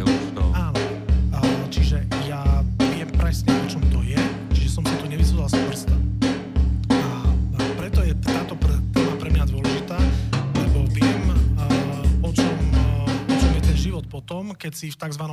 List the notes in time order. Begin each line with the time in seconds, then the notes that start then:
0.06 snare, open hi-hat
0.40 kick, open hi-hat
0.75 snare, open hi-hat
1.09 kick, open hi-hat
1.43 snare, open hi-hat
1.77 kick, open hi-hat
2.11 snare, open hi-hat
2.45 kick, open hi-hat
2.80 snare, open hi-hat
3.14 kick, open hi-hat
3.48 snare, open hi-hat
3.82 kick, open hi-hat
4.17 snare, open hi-hat
4.51 kick, open hi-hat
4.85 snare, open hi-hat
5.19 kick, open hi-hat
5.53 snare, open hi-hat
5.87 kick, open hi-hat
6.22 snare, open hi-hat
6.56 kick, open hi-hat
6.90 snare, open hi-hat
7.24 kick, open hi-hat
7.59 snare, open hi-hat
7.93 kick, open hi-hat
8.27 snare, open hi-hat
8.62 kick, open hi-hat
8.96 snare, open hi-hat
9.30 kick, open hi-hat
9.64 snare, open hi-hat
9.98 kick, snare
10.33 mid tom
10.55 floor tom
10.67 kick, closed hi-hat
10.89 closed hi-hat
11.01 snare, closed hi-hat
11.23 kick, closed hi-hat
11.36 kick, closed hi-hat
11.58 closed hi-hat
11.70 snare, closed hi-hat
11.92 closed hi-hat
12.04 kick, closed hi-hat
12.26 closed hi-hat
12.38 snare, closed hi-hat
12.60 kick, closed hi-hat
12.73 kick, snare
13.07 snare
13.29 snare
13.41 kick, snare
13.63 kick, crash